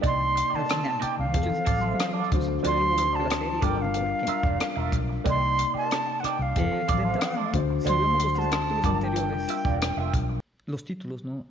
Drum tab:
HH |x-x-x-x-x-x-x-x-|x-x-x-x-x-x-x-x-|x-x-x-x-x-x-x-x-|x-x-x-x-x-x-x-x-|
SD |----r-------r---|----r-------r---|----r-r-----r---|----r-------r---|
BD |o-------o-o---o-|------o----o--o-|o-------o-o---o-|------o----o--o-|